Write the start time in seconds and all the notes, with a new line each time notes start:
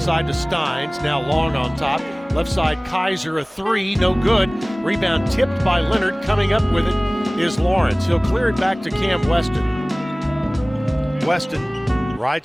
Already playing: F3 A3 C4 D4 D#4 E4 F4 G4 E5
0.01 D2
0.33 D2, kick, closed hi-hat
0.55 cross-stick
0.65 F4, cross-stick, closed hi-hat
0.99 D2, closed hi-hat
1.31 C#2 E3 A3 B3 C#4 E4, kick, closed hi-hat
1.35 F3 E4
1.64 closed hi-hat
1.77 C#4
1.85 muted upright bass stroke
1.98 C#4, cross-stick, closed hi-hat
2.29 F3 A3 B3 C#4, muted upright bass stroke, kick, closed hi-hat
2.34 E4
2.51 B1, kick
2.64 B3, kick, snare
3.65 G4
3.95 F#1 G#3 A3 B3 C#4 F#4, kick, closed hi-hat
3.99 E4
4.27 kick, closed hi-hat
4.47 G#3 A3 B3 C#4
4.52 E4
4.58 F#4, closed hi-hat
4.63 E4, snare
4.94 B1, closed hi-hat
5.13 F#2 G#3 A3 B3 C#4
5.17 F#4
5.26 C#4, kick, closed hi-hat
5.60 B1, kick, closed hi-hat
5.93 snare, closed hi-hat
6.26 G1 G#4, closed hi-hat
6.58 F#1 G#3 A3 B3 C#4, kick, closed hi-hat
6.63 F#4
6.91 closed hi-hat
7.11 G#3 A3 B3 C#4
7.15 F#4
7.25 snare, closed hi-hat
7.55 B1 G#4, kick, closed hi-hat
7.61 F#4
7.77 F#2 G#3 A3 B3 C#4, kick
7.81 E4
7.91 E4, closed hi-hat
8.12 kick
8.23 B1 G#3 A3 B3 C#4, kick, closed hi-hat
8.27 F#4
8.56 snare, closed hi-hat
8.90 A#1 G#4, closed hi-hat
9.22 A1 D3 G3 B3 C4 F#4, kick, closed hi-hat
9.26 E4
9.55 kick, closed hi-hat
9.75 D3 G3 B3 C4
9.80 D4
9.89 E4, snare, closed hi-hat
10.22 D2, closed hi-hat
10.41 A2 D3 G3 C4 B4
10.45 D4
10.54 C4, kick, closed hi-hat
10.88 D2, kick, closed hi-hat
11.21 snare, closed hi-hat
11.55 A#1 G4, closed hi-hat
11.86 A1 D3 G3 B3 C4 F#4, kick, closed hi-hat
11.90 A4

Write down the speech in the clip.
side to Steins. Now Long on top. Left side Keyser, a three. No good. Rebound tipped by Leonard. Coming up with it is Lawrence. He'll clear it back to Cam Weston. Weston, right